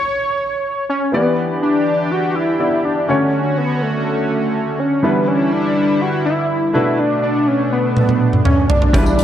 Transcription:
0.00 0.85 C#5 loud
0.89 1.12 C#4 medium
1.12 1.83 E3 medium
1.12 3.07 E3 medium
1.12 2.56 B3 medium
1.12 1.59 B3 medium
1.12 3.07 D4 medium
1.12 2.57 E4 medium
1.12 3.07 G4 loud
1.12 2.57 G4 medium
1.12 2.57 D5 medium
1.62 2.13 D4 medium
2.11 2.37 F#4 medium
2.35 2.86 E4 loud
2.59 3.08 B3 medium
2.59 3.09 E4 soft
2.59 3.09 G4 soft
2.59 3.09 D5 medium
2.85 3.08 D4 medium
3.08 5.02 D3 medium
3.08 3.78 D3 medium
3.08 5.00 A3 medium
3.08 3.59 C#4 loud
3.08 5.00 C#4 medium
3.08 5.02 C#4 medium
3.08 5.02 F#4 medium
3.08 5.00 F#4 medium
3.08 5.01 C#5 medium
3.58 3.84 B3 medium
3.82 4.81 A3 medium
4.79 5.03 C#4 medium
5.03 6.73 D3 medium
5.03 5.73 E3 medium
5.03 6.71 G3 medium
5.03 6.73 G3 medium
5.03 5.29 B3 medium
5.03 6.71 D4 medium
5.03 6.73 E4 loud
5.03 6.71 E4 medium
5.03 6.72 B4 medium
5.28 5.54 C#4 medium
5.52 6.03 D4 loud
6.01 6.25 F#4 loud
6.26 6.71 E4 loud
6.73 8.92 B2 medium
6.73 7.44 B2 medium
6.73 8.65 A3 medium
6.73 8.92 A3 medium
6.73 8.66 D4 medium
6.73 8.92 D4 medium
6.73 7.01 E4 loud
6.73 8.66 F#4 medium
6.73 8.66 B4 medium
6.99 7.22 D4 loud
7.23 7.49 D4 medium
7.47 7.72 C#4 loud
7.72 8.41 B3 loud
7.97 high tom medium
8.09 high tom medium
8.33 mid tom medium
8.45 8.71 C#4 loud
8.45 mid tom medium
8.69 8.93 D4 loud
8.69 floor tom loud
8.82 floor tom medium
8.93 9.22 E1 loud
8.93 9.23 D3 medium
8.93 9.23 E3 medium
8.93 9.23 G3 medium
8.93 9.23 D4 loud
8.93 9.13 D4 medium
8.93 9.23 D4 medium
8.93 9.23 E4 medium
8.93 9.06 G4 medium
8.93 9.04 B4 medium
8.93 9.23 B4 medium
8.93 kick loud
8.93 closed hi-hat loud
9.06 muted clean electric guitar stroke soft
9.06 tambourine soft
9.18 muted clean electric guitar stroke soft
9.18 closed hi-hat medium
9.18 tambourine soft

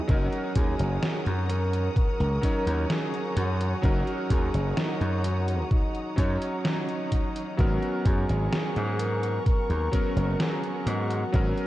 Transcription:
0.00 0.07 F#3 medium
0.00 0.11 B3 medium
0.00 0.08 C#4 medium
0.00 0.11 G#4 medium
0.00 0.11 B4 loud
0.00 11.66 F#5 medium
0.00 11.66 A#5 medium
0.00 7.55 D#6 medium
0.07 0.27 F#1 loud
0.07 2.37 F#3 medium
0.07 2.37 C#4 medium
0.07 2.38 D#4 medium
0.07 0.58 F#4 loud
0.07 2.38 A#4 loud
0.07 7.55 C#5 medium
0.07 kick loud
0.07 closed hi-hat medium
0.32 closed hi-hat soft
0.55 0.74 D#2 medium
0.55 1.23 G#4 loud
0.55 kick loud
0.55 closed hi-hat medium
0.79 0.97 F#1 medium
0.79 closed hi-hat medium
1.03 snare loud
1.03 closed hi-hat medium
1.26 1.88 F#2 medium
1.26 closed hi-hat soft
1.49 1.93 A#4 loud
1.49 closed hi-hat medium
1.73 closed hi-hat medium
1.96 2.92 A#4 loud
1.96 muted slap bass stroke soft
1.96 kick loud
1.96 closed hi-hat medium
2.20 2.38 C#2 medium
2.20 closed hi-hat soft
2.41 3.77 F#3 medium
2.41 3.78 C#4 medium
2.41 3.78 D#4 medium
2.41 3.79 C#5 medium
2.41 kick medium
2.41 closed hi-hat medium
2.67 2.84 D#2 medium
2.67 closed hi-hat medium
2.90 3.39 G#4 loud
2.90 snare loud
2.90 closed hi-hat medium
3.14 closed hi-hat soft
3.37 3.73 F#2 medium
3.37 4.32 F#4 loud
3.37 closed hi-hat medium
3.61 closed hi-hat medium
3.82 4.02 F#1 medium
3.82 6.12 F#3 medium
3.82 6.12 C#4 medium
3.82 6.13 D#4 medium
3.82 6.13 A#4 loud
3.82 kick loud
3.82 closed hi-hat medium
4.07 closed hi-hat soft
4.30 4.49 D#2 medium
4.30 4.79 G#4 loud
4.30 kick loud
4.30 closed hi-hat medium
4.54 4.72 F#1 medium
4.54 closed hi-hat medium
4.77 5.26 D#4 medium
4.77 snare loud
4.77 closed hi-hat medium
5.01 5.62 F#2 medium
5.01 closed hi-hat soft
5.24 5.71 F#4 medium
5.24 closed hi-hat medium
5.48 closed hi-hat soft
5.71 6.34 D#4 medium
5.71 kick loud
5.71 closed hi-hat soft
5.95 closed hi-hat soft
6.16 6.36 F#2 medium
6.16 7.52 F#3 medium
6.16 7.53 C#4 medium
6.16 7.53 D#4 medium
6.16 7.54 C#5 loud
6.16 kick medium
6.16 closed hi-hat medium
6.42 closed hi-hat soft
6.65 7.61 D#4 loud
6.65 snare loud
6.65 closed hi-hat medium
6.89 closed hi-hat soft
7.12 kick medium
7.12 closed hi-hat medium
7.36 closed hi-hat soft
7.57 7.77 G#1 medium
7.57 9.87 F#3 medium
7.57 9.87 B3 medium
7.57 11.66 B3 medium
7.57 9.88 C#4 medium
7.57 8.07 F#4 loud
7.57 9.88 A#4 loud
7.57 11.30 C#6 medium
7.57 kick loud
7.57 closed hi-hat soft
7.82 closed hi-hat soft
8.05 8.24 F#2 medium
8.05 9.01 G#4 loud
8.05 kick loud
8.05 closed hi-hat medium
8.29 8.47 G#1 medium
8.29 closed hi-hat soft
8.52 snare loud
8.52 closed hi-hat soft
8.76 9.38 G#2 medium
8.76 closed hi-hat soft
8.99 9.46 A#4 loud
8.99 closed hi-hat medium
9.23 closed hi-hat soft
9.46 10.42 A#4 loud
9.46 muted slap bass stroke soft
9.46 kick loud
9.46 closed hi-hat soft
9.69 9.88 D#2 medium
9.69 closed hi-hat soft
9.91 11.27 F#3 medium
9.91 11.28 B3 medium
9.91 11.28 C#4 medium
9.91 11.29 A#4 loud
9.91 kick medium
9.91 closed hi-hat medium
10.16 10.34 F#1 medium
10.16 closed hi-hat soft
10.40 10.89 G#4 loud
10.40 snare loud
10.40 closed hi-hat medium
10.64 closed hi-hat soft
10.86 11.23 G#2 loud
10.86 11.54 F#4 loud
10.86 closed hi-hat medium
11.10 closed hi-hat soft
11.32 11.52 G#1 loud
11.32 11.66 F#3 loud
11.32 11.66 B3 medium
11.32 11.66 C#4 medium
11.32 11.66 A#4 loud
11.32 11.66 D#6 medium
11.32 kick loud
11.32 closed hi-hat medium
11.57 closed hi-hat soft

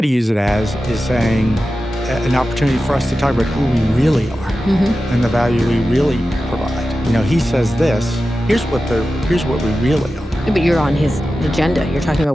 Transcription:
0.47 1.53 C1 loud
0.47 1.57 C2 loud
0.47 kick medium
0.47 ride loud
0.84 ride medium
1.21 snare loud
1.21 ride loud
1.57 2.62 A#1 medium
1.57 2.65 A#2 loud
1.57 kick loud
1.57 ride medium
1.93 ride loud
2.14 snare soft
2.30 ride medium
2.66 3.35 C1 medium
2.66 3.38 C2 medium
2.66 snare loud
2.66 ride loud
3.04 ride medium
3.39 4.08 D#1 medium
3.39 4.11 D#2 loud
3.39 kick medium
3.39 ride loud
3.77 ride medium
4.12 4.46 C1 medium
4.12 4.41 C2 medium
4.12 snare loud
4.12 ride loud
4.48 5.54 C1 medium
4.48 5.57 C2 loud
4.48 kick loud
4.48 ride medium
4.86 ride loud
5.07 snare soft
5.22 ride medium
5.58 6.27 F1 loud
5.58 6.30 F2 loud
5.58 snare loud
5.58 ride loud
5.95 ride medium
6.31 7.37 C1 loud
6.31 7.39 C2 loud
6.31 kick loud
6.31 ride medium
6.68 ride medium
7.05 snare loud
7.05 ride medium
7.40 8.46 A#1 loud
7.40 8.49 A#2 loud
7.40 kick loud
7.40 ride medium
7.78 ride loud
8.14 ride medium
8.49 9.18 C1 medium
8.49 9.21 C2 loud
8.49 snare loud
8.49 ride loud
8.71 snare soft
8.87 ride loud
9.23 9.92 D#1 loud
9.23 9.95 D#2 loud
9.23 kick loud
9.23 ride loud
9.60 ride medium
9.95 10.29 C1 medium
9.95 10.25 C2 medium
9.95 snare loud
9.95 ride loud
10.32 11.37 C1 loud
10.32 11.40 C2 loud
10.32 kick loud
10.32 ride medium
10.71 snare medium
11.05 high tom medium
11.24 high tom medium
11.40 12.09 F1 loud
11.40 12.13 F2 loud
11.40 mid tom loud
11.78 floor tom loud
11.96 floor tom loud
12.14 12.24 C1 medium
12.14 12.24 C2 loud
12.14 kick loud
12.14 crash loud

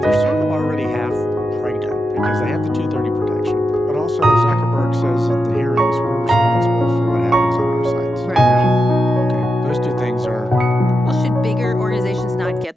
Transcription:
0.03 2.12 G#2 soft
0.03 3.68 B4 medium
0.03 3.71 D#5 medium
0.32 0.74 D#3 soft
0.59 1.01 B3 soft
0.84 1.27 F#4 soft
1.10 1.53 G#4 soft
1.37 1.79 F#4 soft
1.65 2.07 G#4 soft
1.91 2.32 F#4 soft
2.17 4.21 G#2 soft
2.17 4.21 G#5 soft
2.17 4.22 B5 soft
2.23 4.24 F#6 soft
2.23 4.25 G#6 soft
2.43 2.84 D#3 soft
2.70 3.11 B3 soft
2.96 3.37 F#4 soft
3.22 3.63 G#4 soft
3.47 3.88 F#4 soft
3.73 4.15 G#4 soft
4.00 4.25 F#4 soft
4.22 6.26 A#2 soft
4.22 5.75 A#5 medium
4.22 5.78 D#6 loud
4.51 4.93 F3 soft
4.78 5.19 C#4 soft
5.02 5.43 F4 soft
5.30 5.70 C#5 soft
5.55 5.95 G#4 soft
5.77 6.20 C#5 soft
5.77 6.27 A#5 medium
5.77 6.29 C#6 medium
6.04 6.46 F4 soft
6.29 8.33 A#2 soft
6.29 7.30 F5 medium
6.29 7.32 A#5 medium
6.55 6.97 F3 soft
6.81 7.23 C#4 soft
7.07 7.49 F4 soft
7.32 7.75 C#5 soft
7.32 8.32 A#5 medium
7.32 8.35 C#6 medium
7.59 8.00 G#4 soft
7.85 8.26 C#5 soft
8.13 8.37 F4 soft
8.36 10.47 B2 medium
8.36 12.11 D#5 medium
8.36 12.15 G#5 medium
8.64 9.04 F#3 soft
8.89 9.31 D#4 soft
9.16 9.58 C#5 soft
9.43 9.85 F#4 soft
9.70 10.12 B4 soft
9.97 10.40 F#4 soft
10.24 10.68 C#5 soft
10.51 12.64 B2 soft
10.51 12.64 F#5 soft
10.51 12.64 B5 soft
10.58 12.64 D#6 soft
10.58 12.64 C#7 soft
10.80 11.24 F#3 soft
11.07 11.51 D#4 soft
11.36 11.78 C#5 soft
11.64 12.06 F#4 soft
11.91 12.32 B4 soft
12.18 12.59 F#4 soft
12.45 12.64 C#5 soft

